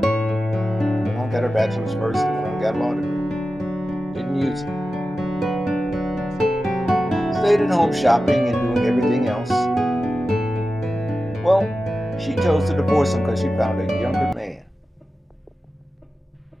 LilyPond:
\new Staff \with { instrumentName = "Nylon-string guitar" } { \time 2/4 \key d \major \tempo 4 = 59 << { cis''4. b'8 | fis'4. r8 | r4 b'4 | a'16 g'16 fis'16 e'16 fis'4 |
d''16 cis''16 b'16 a'16 gis'16 fis'16 gis'8 | a'4 r4 | b'8 cis''4 d''16 fis''16 | } \\ { a,16 a16 fis16 d'16 a,16 e16 g16 cis'16 | d16 fis16 d'16 fis16 d'16 fis16 d'16 fis16 | d16 fis16 d'16 fis16 fis'16 d'16 fis16 d'16 | c16 fis16 a16 d'16 a16 d'16 a16 fis16 |
b,16 b16 g16 d'16 b,16 b16 e16 d'16 | a,16 a16 e16 d'16 a,16 a16 e16 cis'16 | fis,16 fis16 a16 d'16 a'16 d'16 a16 fis16 | } >> }